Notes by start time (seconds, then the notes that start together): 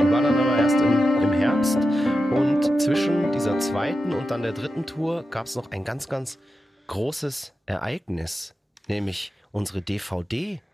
Already playing: C4
0.00 C4 D4
0.29 C4
0.58 D4
0.87 C4
1.17 D4
1.47 A3 C4
1.76 D4
2.05 G3 C4
2.36 D4
2.64 D4
2.93 G3 G4
3.23 A#3 D4
3.52 G4
3.82 C4 D4
4.12 G4
4.41 D4
4.70 G4
5.00 A#3 D4
5.30 G4
5.59 D4
5.88 G4
6.18 D4
6.48 G4
6.77 D4
7.06 G4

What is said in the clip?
Die war dann aber erst im, im Herbst. Und zwischen dieser zweiten und dann der dritten Tour gab es noch ein ganz, ganz großes Ereignis, nämlich unsere DVD.